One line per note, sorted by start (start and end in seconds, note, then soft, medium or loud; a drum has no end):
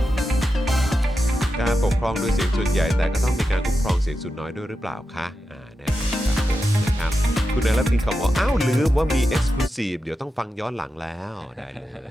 0.00 0.21 A#1 loud
0.00 1.62 C3 medium
0.00 1.65 F3 medium
0.00 0.10 A#3 medium
0.00 3.86 A#3 medium
0.00 0.10 D4 medium
0.00 1.65 D4 medium
0.00 0.10 C5 medium
0.17 0.44 A#3 medium
0.17 0.44 D4 medium
0.17 0.44 C5 medium
0.17 muted clean electric guitar stroke soft
0.17 open hi-hat medium
0.30 0.39 A#1 medium
0.30 0.38 C4 medium
0.42 kick loud
0.42 snare loud
0.42 clap loud
0.42 closed hi-hat medium
0.55 0.81 A#3 medium
0.55 0.81 D4 medium
0.55 0.81 C5 loud
0.67 0.86 C2 medium
0.67 0.75 D4 medium
0.67 open hi-hat medium
0.91 1.61 A#3 medium
0.91 1.62 D4 medium
0.91 1.62 C5 loud
0.91 kick loud
0.91 closed hi-hat medium
1.04 1.12 D4 medium
1.17 1.35 A#1 medium
1.17 muted clean electric guitar stroke soft
1.17 open hi-hat medium
1.29 1.37 C4 medium
1.42 1.60 G#1 loud
1.42 muted clean electric guitar stroke soft
1.42 kick loud
1.42 snare medium
1.42 clap loud
1.42 closed hi-hat medium
1.54 1.62 D4 medium
1.66 2.13 G1 medium
1.66 3.87 D3 medium
1.66 2.06 G3 loud
1.66 3.87 G3 medium
1.66 2.06 D4 medium
1.66 1.75 D4 medium
1.66 3.87 G4 medium
1.66 2.06 A#4 loud
1.66 open hi-hat medium
1.91 1.99 G3 medium
1.91 kick loud
1.91 closed hi-hat medium
2.16 2.42 G3 medium
2.16 2.42 D4 medium
2.16 2.42 A#4 medium
2.16 muted clean electric guitar stroke soft
2.16 open hi-hat medium
2.28 2.38 F1 medium
2.28 2.37 C4 medium
2.41 kick loud
2.41 snare medium
2.41 clap loud
2.41 closed hi-hat medium
2.53 2.79 G3 medium
2.53 2.79 D4 medium
2.53 2.79 F4 medium
2.65 2.84 G1 loud
2.65 2.74 D4 medium
2.65 open hi-hat medium
2.90 3.60 G3 loud
2.90 3.60 D4 medium
2.90 3.60 A#4 loud
2.90 kick loud
2.90 closed hi-hat medium
3.03 3.11 D4 medium
3.15 3.34 A#1 loud
3.15 muted clean electric guitar stroke soft
3.15 open hi-hat medium
3.28 3.36 C4 medium
3.40 3.58 G1 medium
3.40 muted clean electric guitar stroke soft
3.40 kick loud
3.40 snare medium
3.40 clap loud
3.40 closed hi-hat medium
3.52 3.60 D4 medium
3.65 3.83 E1 medium
3.65 3.73 C4 medium
3.65 open hi-hat medium
3.89 kick loud
3.89 snare medium
5.87 6.06 G#1 loud
5.87 7.84 C3 medium
5.87 7.84 D#3 medium
5.87 6.05 G#3 medium
5.87 7.84 G#3 medium
5.87 5.96 G#3 medium
5.87 6.05 C4 medium
5.87 7.84 D#4 medium
5.87 6.05 D#4 medium
5.87 6.05 C5 medium
5.87 kick loud
5.87 closed hi-hat medium
5.87 crash loud
5.87 downlifter medium
5.87 shaker medium
6.01 muted clean electric guitar stroke soft
6.01 shaker medium
6.12 6.30 G#3 medium
6.12 6.21 A#3 medium
6.12 6.30 C4 medium
6.12 6.30 D#4 medium
6.12 6.30 C5 medium
6.12 open hi-hat medium
6.12 shaker medium
6.25 6.34 G#1 loud
6.25 shaker medium
6.37 7.07 G#3 medium
6.37 7.07 C4 medium
6.37 7.07 D#4 medium
6.37 7.07 C5 loud
6.37 kick loud
6.37 snare loud
6.37 clap loud
6.37 closed hi-hat medium
6.37 shaker medium
6.50 6.59 G#1 loud
6.50 6.58 C4 medium
6.50 shaker medium
6.62 6.81 G#2 loud
6.62 muted clean electric guitar stroke soft
6.62 open hi-hat medium
6.62 shaker medium
6.75 6.83 G#3 medium
6.75 shaker medium
6.87 7.06 G#1 loud
6.87 6.95 G#3 medium
6.87 kick loud
6.87 closed hi-hat medium
6.87 shaker medium
7.00 shaker medium
7.12 7.30 G#1 loud
7.12 muted clean electric guitar stroke soft
7.12 open hi-hat medium
7.12 shaker medium
7.24 7.32 A#3 medium
7.24 shaker medium
7.36 7.55 G#1 medium
7.36 7.86 G#3 loud
7.36 7.86 C4 medium
7.36 7.86 D#4 medium
7.36 7.86 C5 loud
7.36 kick loud
7.36 snare medium
7.36 clap loud
7.36 closed hi-hat medium
7.36 shaker medium
7.49 7.57 C4 medium
7.49 shaker soft
7.62 7.80 B1 medium
7.62 muted clean electric guitar stroke soft
7.62 open hi-hat medium
7.62 shaker soft
7.74 7.82 A#3 medium
7.74 shaker medium
7.86 8.05 A#1 loud
7.86 9.58 C3 medium
7.86 9.58 F3 medium
7.86 7.94 A#3 loud
7.86 9.58 A#3 medium
7.86 9.58 D4 medium
7.86 kick loud
7.86 closed hi-hat medium
7.86 shaker medium
7.99 muted clean electric guitar stroke soft
7.99 shaker medium
8.11 8.28 A#3 medium
8.11 8.19 C4 medium
8.11 8.28 D4 medium
8.11 8.29 F4 medium
8.11 8.29 C5 loud
8.11 open hi-hat medium
8.11 shaker soft
8.24 8.33 A#1 loud
8.24 shaker medium
8.36 8.53 A#3 loud
8.36 8.53 D4 medium
8.36 8.53 F4 medium
8.36 8.53 C5 loud
8.36 kick loud
8.36 snare loud
8.36 clap loud
8.36 closed hi-hat medium
8.36 shaker medium
8.48 8.58 A#1 loud
8.48 8.56 D4 medium
8.48 shaker medium
8.60 8.79 A#2 loud
8.60 8.95 A#3 loud
8.60 8.95 D4 loud
8.60 8.95 F4 medium
8.60 8.96 C5 loud
8.60 muted clean electric guitar stroke soft
8.60 open hi-hat medium
8.60 shaker medium
8.73 8.81 A#3 medium
8.73 shaker medium
8.86 9.04 A#1 medium
8.86 kick loud
8.86 closed hi-hat medium
8.86 shaker medium
8.98 shaker medium
9.10 9.29 A#1 loud
9.10 9.58 A#3 loud
9.10 9.18 C4 medium
9.10 9.59 D4 medium
9.10 9.60 F4 medium
9.10 9.60 C5 loud
9.10 open hi-hat medium
9.10 shaker medium
9.23 shaker medium
9.35 9.44 A#2 loud
9.35 9.43 D4 medium
9.35 kick loud
9.35 snare medium
9.35 clap loud
9.35 closed hi-hat medium
9.35 shaker medium
9.48 shaker medium
9.60 9.69 G1 loud
9.60 9.69 D3 medium
9.60 9.69 G3 medium
9.60 9.69 A#3 medium
9.60 9.69 D4 medium
9.60 9.69 G4 medium
9.60 9.69 D5 loud
9.60 muted clean electric guitar stroke soft
9.60 open hi-hat medium
9.60 shaker soft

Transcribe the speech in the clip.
การปกครองโดยเสียงส่วนใหญ่แต่ก็ต้องมีการคุ้มครองเสียงส่วนน้อยด้วยหรือเปล่าคะอ่าแน่นอนครับผมนะครับ คุณนายรับกินคำบอกอ้าวลืมว่ามี Exclusive เดี๋ยวต้องฟังย้อนหลังแล้วได้เลย